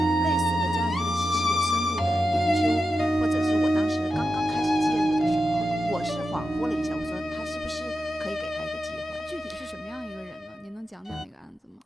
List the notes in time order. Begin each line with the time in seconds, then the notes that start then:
Already playing: F2 A#3 A#5
0.30 A#3 D4 G#4
0.64 A#3 D4 G#4
0.99 A#3 D4 G#4 D6
1.33 A#3 D4 G#4
1.66 A#3 D4 G#4
1.98 F#2 F5
2.32 A#3 D#4 F#4
2.65 A#3 D#4 F#4
2.99 A#3 D#4 F#4 D#5
3.36 A#3 D#4 F#4
3.74 A#3 D#4 F#4
4.10 G#1 G#5
4.49 B3 D#4 F#4
4.86 B3 D#4 F#4
5.22 A#1 F5
5.59 A#3 D4 G#4
5.96 A#3 D4
6.01 G#4
6.09 D5
6.32 D#2 A#3 D#4 F#4
6.36 D#5
11.09 D#2 F#5